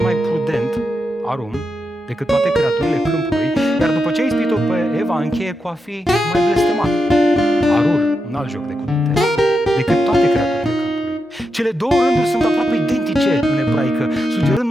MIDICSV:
0, 0, Header, 1, 2, 480
1, 0, Start_track
1, 0, Tempo, 760456
1, 2, Time_signature, 4, 2, 24, 8
1, 9195, End_track
2, 0, Start_track
2, 0, Title_t, "Steel-string acoustic guitar"
2, 0, Program_c, 0, 25
2, 0, Note_on_c, 0, 56, 41
2, 0, Note_on_c, 0, 70, 91
2, 6, Note_on_c, 0, 46, 69
2, 338, Note_on_c, 0, 68, 43
2, 453, Note_off_c, 0, 46, 0
2, 484, Note_on_c, 0, 58, 59
2, 794, Note_off_c, 0, 70, 0
2, 932, Note_off_c, 0, 58, 0
2, 966, Note_off_c, 0, 68, 0
2, 968, Note_on_c, 0, 41, 68
2, 974, Note_on_c, 0, 68, 51
2, 1414, Note_off_c, 0, 41, 0
2, 1447, Note_on_c, 0, 73, 91
2, 1455, Note_on_c, 0, 58, 63
2, 1605, Note_off_c, 0, 73, 0
2, 1608, Note_off_c, 0, 68, 0
2, 1615, Note_on_c, 0, 70, 83
2, 1766, Note_off_c, 0, 56, 0
2, 1769, Note_off_c, 0, 70, 0
2, 1774, Note_on_c, 0, 62, 46
2, 1784, Note_on_c, 0, 65, 91
2, 1898, Note_off_c, 0, 58, 0
2, 1908, Note_off_c, 0, 62, 0
2, 1926, Note_on_c, 0, 51, 74
2, 1927, Note_on_c, 0, 64, 80
2, 1933, Note_off_c, 0, 65, 0
2, 2084, Note_off_c, 0, 64, 0
2, 2096, Note_on_c, 0, 63, 86
2, 2248, Note_off_c, 0, 63, 0
2, 2248, Note_on_c, 0, 58, 45
2, 2251, Note_on_c, 0, 61, 87
2, 2373, Note_off_c, 0, 51, 0
2, 2392, Note_off_c, 0, 58, 0
2, 2395, Note_on_c, 0, 58, 60
2, 2402, Note_off_c, 0, 61, 0
2, 2405, Note_on_c, 0, 63, 90
2, 2714, Note_off_c, 0, 58, 0
2, 2721, Note_on_c, 0, 58, 48
2, 2879, Note_on_c, 0, 46, 70
2, 2881, Note_off_c, 0, 58, 0
2, 2883, Note_on_c, 0, 58, 51
2, 3329, Note_off_c, 0, 46, 0
2, 3359, Note_off_c, 0, 58, 0
2, 3361, Note_on_c, 0, 58, 64
2, 3364, Note_off_c, 0, 63, 0
2, 3811, Note_off_c, 0, 58, 0
2, 3829, Note_on_c, 0, 65, 84
2, 3843, Note_on_c, 0, 68, 98
2, 3850, Note_on_c, 0, 46, 71
2, 3887, Note_off_c, 0, 65, 0
2, 4003, Note_off_c, 0, 68, 0
2, 4007, Note_on_c, 0, 65, 76
2, 4011, Note_on_c, 0, 68, 88
2, 4111, Note_off_c, 0, 65, 0
2, 4143, Note_on_c, 0, 65, 75
2, 4145, Note_off_c, 0, 68, 0
2, 4153, Note_on_c, 0, 68, 84
2, 4166, Note_on_c, 0, 62, 45
2, 4233, Note_off_c, 0, 65, 0
2, 4295, Note_off_c, 0, 46, 0
2, 4310, Note_off_c, 0, 62, 0
2, 4317, Note_on_c, 0, 53, 58
2, 4318, Note_off_c, 0, 68, 0
2, 4318, Note_on_c, 0, 62, 64
2, 4327, Note_on_c, 0, 65, 78
2, 4476, Note_off_c, 0, 65, 0
2, 4480, Note_off_c, 0, 62, 0
2, 4484, Note_on_c, 0, 65, 90
2, 4491, Note_on_c, 0, 62, 77
2, 4639, Note_off_c, 0, 62, 0
2, 4643, Note_off_c, 0, 65, 0
2, 4647, Note_on_c, 0, 62, 66
2, 4655, Note_on_c, 0, 56, 44
2, 4661, Note_on_c, 0, 65, 78
2, 4768, Note_off_c, 0, 53, 0
2, 4801, Note_on_c, 0, 41, 65
2, 4805, Note_off_c, 0, 62, 0
2, 4812, Note_off_c, 0, 65, 0
2, 4815, Note_on_c, 0, 62, 98
2, 5131, Note_off_c, 0, 62, 0
2, 5250, Note_off_c, 0, 41, 0
2, 5282, Note_on_c, 0, 48, 60
2, 5603, Note_off_c, 0, 48, 0
2, 5605, Note_on_c, 0, 50, 58
2, 5762, Note_off_c, 0, 50, 0
2, 5767, Note_off_c, 0, 56, 0
2, 5771, Note_on_c, 0, 51, 74
2, 5783, Note_on_c, 0, 67, 84
2, 5786, Note_on_c, 0, 70, 92
2, 5824, Note_off_c, 0, 67, 0
2, 5916, Note_off_c, 0, 70, 0
2, 5919, Note_on_c, 0, 67, 75
2, 5924, Note_on_c, 0, 70, 80
2, 6027, Note_off_c, 0, 67, 0
2, 6083, Note_off_c, 0, 70, 0
2, 6099, Note_on_c, 0, 67, 73
2, 6106, Note_on_c, 0, 70, 84
2, 6171, Note_off_c, 0, 67, 0
2, 6215, Note_off_c, 0, 51, 0
2, 6235, Note_on_c, 0, 61, 70
2, 6242, Note_on_c, 0, 58, 62
2, 6248, Note_on_c, 0, 65, 80
2, 6254, Note_off_c, 0, 70, 0
2, 6385, Note_off_c, 0, 61, 0
2, 6393, Note_on_c, 0, 61, 76
2, 6396, Note_off_c, 0, 65, 0
2, 6404, Note_on_c, 0, 65, 89
2, 6533, Note_off_c, 0, 61, 0
2, 6541, Note_on_c, 0, 61, 71
2, 6544, Note_off_c, 0, 65, 0
2, 6551, Note_on_c, 0, 65, 80
2, 6690, Note_off_c, 0, 58, 0
2, 6711, Note_off_c, 0, 61, 0
2, 6713, Note_on_c, 0, 46, 66
2, 6716, Note_off_c, 0, 65, 0
2, 6727, Note_on_c, 0, 63, 94
2, 7046, Note_off_c, 0, 63, 0
2, 7165, Note_off_c, 0, 46, 0
2, 7194, Note_on_c, 0, 58, 62
2, 7519, Note_on_c, 0, 65, 105
2, 7645, Note_off_c, 0, 58, 0
2, 7671, Note_on_c, 0, 51, 74
2, 7832, Note_on_c, 0, 63, 87
2, 7839, Note_off_c, 0, 65, 0
2, 8001, Note_on_c, 0, 58, 45
2, 8124, Note_off_c, 0, 51, 0
2, 8150, Note_off_c, 0, 58, 0
2, 8152, Note_on_c, 0, 58, 60
2, 8301, Note_off_c, 0, 63, 0
2, 8304, Note_on_c, 0, 61, 83
2, 8471, Note_off_c, 0, 61, 0
2, 8477, Note_on_c, 0, 63, 75
2, 8604, Note_off_c, 0, 58, 0
2, 8629, Note_on_c, 0, 46, 66
2, 8632, Note_on_c, 0, 58, 52
2, 8932, Note_off_c, 0, 63, 0
2, 8939, Note_on_c, 0, 63, 101
2, 9082, Note_off_c, 0, 46, 0
2, 9107, Note_on_c, 0, 49, 64
2, 9195, Note_off_c, 0, 49, 0
2, 9195, Note_off_c, 0, 58, 0
2, 9195, Note_off_c, 0, 63, 0
2, 9195, End_track
0, 0, End_of_file